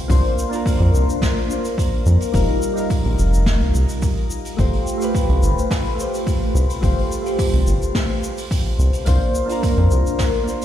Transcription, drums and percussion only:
0.10 kick loud
0.10 open hi-hat medium
0.10 shaker medium
0.24 open hi-hat medium
0.39 shaker medium
0.53 open hi-hat soft
0.53 shaker medium
0.66 kick loud
0.66 open hi-hat medium
0.66 shaker medium
0.80 open hi-hat soft
0.95 shaker medium
1.09 shaker medium
1.22 kick loud
1.22 snare medium
1.22 open hi-hat medium
1.22 shaker medium
1.36 open hi-hat soft
1.51 shaker loud
1.65 open hi-hat medium
1.65 shaker medium
1.78 kick loud
1.78 open hi-hat medium
1.78 shaker medium
1.93 open hi-hat soft
2.06 shaker medium
2.20 open hi-hat medium
2.20 shaker medium
2.33 kick loud
2.33 open hi-hat medium
2.33 shaker soft
2.48 open hi-hat soft
2.62 shaker medium
2.77 open hi-hat soft
2.77 shaker medium
2.90 kick loud
2.90 open hi-hat medium
2.90 shaker soft
3.04 open hi-hat soft
3.19 shaker medium
3.34 shaker medium
3.46 kick loud
3.46 snare medium
3.46 open hi-hat medium
3.46 shaker soft
3.59 open hi-hat soft
3.75 shaker medium
3.89 open hi-hat medium
3.89 shaker medium
4.02 kick loud
4.02 open hi-hat medium
4.02 shaker medium
4.17 open hi-hat soft
4.30 shaker medium
4.45 open hi-hat medium
4.45 shaker medium
4.58 kick loud
4.58 open hi-hat medium
4.58 shaker soft
4.73 open hi-hat medium
4.87 shaker medium
5.01 open hi-hat soft
5.01 shaker medium
5.15 kick loud
5.15 open hi-hat medium
5.15 shaker medium
5.29 open hi-hat soft
5.43 shaker medium
5.58 shaker medium
5.71 kick loud
5.71 snare medium
5.71 open hi-hat medium
5.71 shaker medium
5.84 open hi-hat medium
6.00 shaker medium
6.14 open hi-hat medium
6.14 shaker medium
6.27 kick loud
6.27 open hi-hat medium
6.27 shaker medium
6.42 open hi-hat soft
6.56 shaker medium
6.69 open hi-hat medium
6.69 shaker medium
6.83 kick loud
6.83 open hi-hat medium
6.83 shaker soft
6.98 open hi-hat soft
7.12 shaker medium
7.26 open hi-hat soft
7.26 shaker medium
7.39 kick loud
7.39 open hi-hat medium
7.39 shaker medium
7.53 open hi-hat soft
7.67 shaker medium
7.82 shaker medium
7.95 kick loud
7.95 snare medium
7.95 open hi-hat medium
7.95 shaker medium
8.09 open hi-hat soft
8.23 shaker medium
8.38 open hi-hat medium
8.38 shaker medium
8.51 kick loud
8.51 open hi-hat medium
8.51 shaker soft
8.66 open hi-hat soft
8.80 shaker medium
8.93 open hi-hat medium
8.93 shaker medium
9.06 kick loud
9.06 open hi-hat medium
9.06 shaker medium
9.21 open hi-hat soft
9.35 shaker medium
9.49 open hi-hat medium
9.49 shaker medium
9.63 kick loud
9.63 open hi-hat medium
9.63 shaker soft
9.77 open hi-hat medium
9.91 shaker medium
10.06 shaker medium
10.19 kick medium
10.19 snare medium
10.19 open hi-hat medium
10.19 shaker soft
10.33 open hi-hat medium
10.48 shaker medium

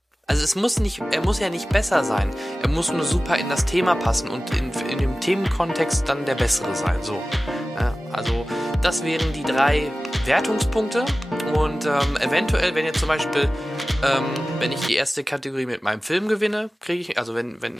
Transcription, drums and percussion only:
0.30 kick loud
0.77 kick loud
0.77 clap loud
1.24 kick loud
1.71 kick loud
1.71 clap loud
2.18 kick loud
2.64 kick loud
2.64 clap loud
3.11 kick loud
3.58 kick loud
3.58 clap loud
4.05 kick loud
4.52 kick loud
4.52 clap loud
4.99 kick loud
5.46 kick loud
5.46 clap loud
5.93 kick loud
6.39 kick loud
6.39 clap loud
6.86 kick loud
7.33 kick loud
7.33 clap loud
7.80 kick loud
8.27 kick loud
8.27 clap loud
8.74 kick loud
9.21 kick loud
9.21 clap loud
9.58 finger snap medium
9.68 kick loud
10.05 finger snap medium
10.14 kick loud
10.14 clap loud
10.61 finger snap medium
10.61 kick loud
11.08 kick loud
11.08 clap loud
11.22 finger snap soft
11.55 kick loud
12.02 kick loud
12.02 clap loud
12.49 kick loud
12.95 kick loud
12.95 clap loud
13.33 finger snap medium
13.43 kick loud
13.80 finger snap medium
13.80 clap medium
13.89 kick loud
13.89 clap loud
14.36 finger snap medium
14.83 clap loud

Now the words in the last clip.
also es muss nicht, er muss ja nicht besser sein. Er muss nur super in das Thema passen und in, in dem Themenkontext dann der bessere sein. So. Ja, also das wären die drei Wertungspunkte. Und ähm, eventuell, wenn ihr zum Beispiel ähm, wenn ich die erste Kategorie mit meinem Film gewinne, kriege ich, also wenn, wenn